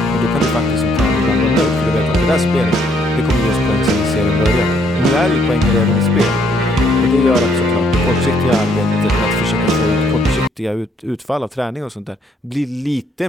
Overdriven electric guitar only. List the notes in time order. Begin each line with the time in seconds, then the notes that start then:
Already playing: A#2 A#3
0.40 D#3 D#4
0.97 C3 C4
1.56 D#3 D#4
2.14 F3 F4
2.72 D#3 D#4
3.29 C3 C4
3.86 D#3 D#4
4.45 F3 F4
5.03 D#3 D#4
5.61 G2 G3
6.18 A#2 A#3
6.77 C3 C4
7.35 F3 F4
7.93 F2 F3
8.51 G#2 G#3
9.09 A#2 A#3
9.67 D#3 D#4
10.25 C3 C4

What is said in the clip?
Och då kan du faktiskt som tränare ibland vara nöjd. För du vet att det där spelet, det kommer ge oss poäng sen när serien börjar. Mm. Nu är ju poängen redan i spel. Mm. Och det gör att såklart det kortsiktiga arbetet Mm. med att försöka få ut kortsiktiga ut, utfall av träning och sånt där blir lite